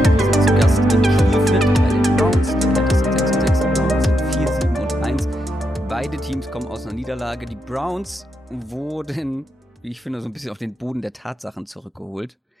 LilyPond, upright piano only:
\new Staff \with { instrumentName = "Upright piano" } { \time 4/4 \key c \dorian \tempo 4 = 105 a16 g'16 d'16 a'16 a16 b16 a16 g'16 d'16 a'16 a16 b16 a16 g'16 d'16 a'16 | c'16 ees'16 c'16 c''16 g'16 ees''16 c'16 ees'16 c'16 c''16 g'16 ees''16 c'16 ees'16 c'16 c''16 | f'16 d''16 a16 d'16 a16 a'16 f'16 d''16 a16 d'16 a16 a'16 f'16 d''16 a16 d'16 | c'16 c''16 g'16 ees''16 c'16 ees'16 c'16 c''16 g'16 ees''16 c'16 ees'16 c'16 c''16 g'16 ees''16 |
a16 b16 a16 g'16 d'16 a'16 a16 b16 a16 g'16 b16 a16 a16 a16 a16 d''16 | }